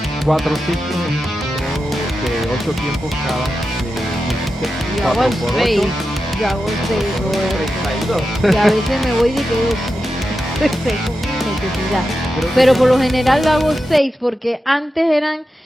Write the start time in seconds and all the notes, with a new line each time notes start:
0.03 D2 D3, kick, ride
0.21 D2 D3, kick, ride
0.39 D2 D3, kick, ride
0.55 D2 D3, snare, ride
0.73 F2 F3, kick, ride
0.91 snare
1.08 D2 D3, high tom
1.24 G#2 G#3, mid tom
1.41 C3 C4, floor tom
1.58 E1 E2, kick, crash
1.75 E1 E2, kick, crash
1.92 F1 F2, snare, crash
2.09 G#1 G#2, kick, crash
2.26 E1 E2, kick, crash
2.43 G#1 G#2, kick, crash
2.60 E1 E2, snare, crash
2.77 A1 A2, kick, crash
2.94 E1 E2, kick, crash
3.12 D2 D3, kick, crash
3.29 snare, crash
3.45 E1 E2, kick, crash
3.63 B1 B2, kick, crash
3.79 E1 E2, kick, crash
3.96 E1 E2, snare, crash
4.14 crash
4.30 E1 E2, kick, crash
4.47 E1 E2, kick, crash
4.63 F1 F2, snare, crash
4.80 G#1 G#2, kick, crash
4.97 E1 E2, kick, crash
5.13 G#1 G#2, kick, crash
5.30 E1 E2, snare, crash
5.47 A1 A2, kick, crash
5.65 E1 E2, kick, crash
5.83 D2 D3, kick, crash
6.00 snare, crash
6.16 E1 E2, kick, crash
6.33 B1 B2, kick, crash
6.50 E1 E2, kick, crash
6.67 E1 E2, snare
6.84 snare
7.00 E1 E2, kick, splash, crash
7.17 E1 E2, kick, crash
7.33 F1 F2, snare, crash
7.50 G#1 G#2, kick, crash
7.67 E1 E2, kick, crash
7.84 G#1 G#2, kick, crash
8.01 E1 E2, snare, crash
8.18 A1 A2, kick, crash
8.35 E1 E2, kick, crash
8.52 D2 D3, kick, crash
8.69 snare, crash
8.86 E1 E2, kick, crash
9.03 B1 B2, kick, crash
9.19 E1 E2, kick, crash
9.37 E1 E2, snare, crash
9.54 crash
9.71 E1 E2, kick, crash
9.88 E1 E2, kick, crash
10.03 F1 F2, snare, crash
10.22 G#1 G#2, kick, crash
10.37 E1 E2, kick, crash
10.55 G#1 G#2, kick, crash
10.72 E1 E2, snare, crash
10.88 A1 A2, kick, crash
11.06 E1 E2, kick, crash
11.23 D2 D3, kick, crash
11.41 snare, crash
11.57 E1 E2, kick, crash
11.74 G#1 G#2, kick, crash
11.92 crash
12.08 E1 E2, snare
12.25 floor tom
12.42 E1 E2 B2 E3, kick, open hi-hat
12.59 E1 E2 B2 A4, open hi-hat
12.68 E2 B2 G4
12.75 E1 E2 B2 G#4, snare, open hi-hat
12.84 A4
12.92 E1 E2 B2 B4, open hi-hat
13.00 E2 B2 B4
13.10 E1 E2 B2, kick, open hi-hat
13.26 E1 E2 B2, kick, open hi-hat
13.35 E2 B2
13.43 E1 E2 B2, snare, open hi-hat
13.53 E2 B2
13.61 E1 E2 B2, kick, open hi-hat
13.69 E2 B2, snare
13.75 E1 E2 B2, kick, open hi-hat
13.94 B2, open hi-hat